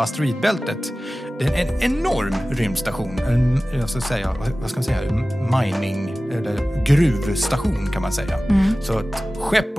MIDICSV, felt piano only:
0, 0, Header, 1, 2, 480
1, 0, Start_track
1, 0, Key_signature, -1, "minor"
1, 0, Tempo, 425532
1, 1663, Time_signature, 4, 2, 24, 8
1, 10864, End_track
2, 0, Start_track
2, 0, Title_t, "Felt piano"
2, 0, Program_c, 0, 0
2, 0, Note_on_c, 0, 72, 96
2, 656, Note_off_c, 0, 72, 0
2, 699, Note_on_c, 0, 70, 83
2, 1616, Note_off_c, 0, 70, 0
2, 1668, Note_on_c, 0, 74, 101
2, 2580, Note_off_c, 0, 74, 0
2, 2624, Note_on_c, 0, 76, 88
2, 3538, Note_off_c, 0, 76, 0
2, 3580, Note_on_c, 0, 74, 104
2, 4976, Note_off_c, 0, 74, 0
2, 5510, Note_on_c, 0, 72, 102
2, 6421, Note_off_c, 0, 72, 0
2, 6449, Note_on_c, 0, 74, 92
2, 7371, Note_off_c, 0, 74, 0
2, 7421, Note_on_c, 0, 72, 98
2, 8337, Note_off_c, 0, 72, 0
2, 8381, Note_on_c, 0, 70, 87
2, 9297, Note_off_c, 0, 70, 0
2, 9347, Note_on_c, 0, 74, 104
2, 10260, Note_off_c, 0, 74, 0
2, 10303, Note_on_c, 0, 76, 88
2, 10864, Note_off_c, 0, 76, 0
2, 10864, End_track
0, 0, End_of_file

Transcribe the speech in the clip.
asteroidbältet. Det är en enorm rymdstation, en, jag ska säga, vad ska man säga, mining, eller gruvstation kan man säga. Mm. Så ett skepp